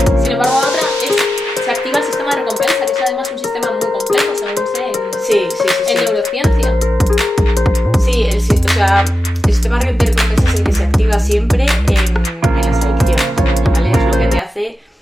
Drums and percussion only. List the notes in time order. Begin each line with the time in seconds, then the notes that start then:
0.00 closed hi-hat
0.06 kick, closed hi-hat
0.25 closed hi-hat
0.44 closed hi-hat
0.63 closed hi-hat
0.81 closed hi-hat
1.00 closed hi-hat
1.06 closed hi-hat
1.13 closed hi-hat
1.19 clap, closed hi-hat
1.38 closed hi-hat
1.57 closed hi-hat
1.75 closed hi-hat
1.94 closed hi-hat
2.13 closed hi-hat
2.31 closed hi-hat
2.50 closed hi-hat
2.56 closed hi-hat
2.63 closed hi-hat
2.69 clap, closed hi-hat
2.88 closed hi-hat
3.06 closed hi-hat
3.25 closed hi-hat
3.44 closed hi-hat
3.63 closed hi-hat
3.81 closed hi-hat
4.00 closed hi-hat
4.07 closed hi-hat
4.13 closed hi-hat
4.19 clap, closed hi-hat
4.38 closed hi-hat
4.57 closed hi-hat
4.75 closed hi-hat
4.94 closed hi-hat
5.13 closed hi-hat
5.31 closed hi-hat
5.50 closed hi-hat
5.69 clap, closed hi-hat
5.88 closed hi-hat
5.97 clap, closed hi-hat
6.07 closed hi-hat
6.25 closed hi-hat
6.44 kick, closed hi-hat
6.63 closed hi-hat
6.81 closed hi-hat
7.00 kick, closed hi-hat
7.07 closed hi-hat
7.13 closed hi-hat
7.19 clap, closed hi-hat
7.38 kick, closed hi-hat
7.57 closed hi-hat
7.66 kick
7.75 closed hi-hat
7.94 kick, closed hi-hat
8.13 closed hi-hat
8.31 closed hi-hat
8.50 kick, closed hi-hat
8.56 closed hi-hat
8.63 closed hi-hat
8.69 clap, closed hi-hat
8.88 closed hi-hat
9.07 closed hi-hat
9.25 closed hi-hat
9.44 kick, closed hi-hat
9.63 closed hi-hat
9.81 closed hi-hat
10.00 kick, closed hi-hat
10.06 closed hi-hat
10.13 closed hi-hat
10.19 clap, closed hi-hat
10.38 kick, closed hi-hat
10.57 closed hi-hat
10.66 kick
10.75 closed hi-hat
10.94 kick, closed hi-hat
11.13 closed hi-hat
11.31 closed hi-hat
11.50 kick, closed hi-hat
11.69 clap, closed hi-hat
11.88 kick, closed hi-hat
11.97 clap, closed hi-hat
12.07 closed hi-hat
12.16 cross-stick
12.25 closed hi-hat
12.44 kick, closed hi-hat
12.63 closed hi-hat
12.81 closed hi-hat
13.00 kick, closed hi-hat
13.07 closed hi-hat
13.13 closed hi-hat
13.19 clap, closed hi-hat
13.38 kick, closed hi-hat
13.57 closed hi-hat
13.66 kick
13.75 closed hi-hat
13.94 kick, closed hi-hat
14.13 closed hi-hat
14.31 closed hi-hat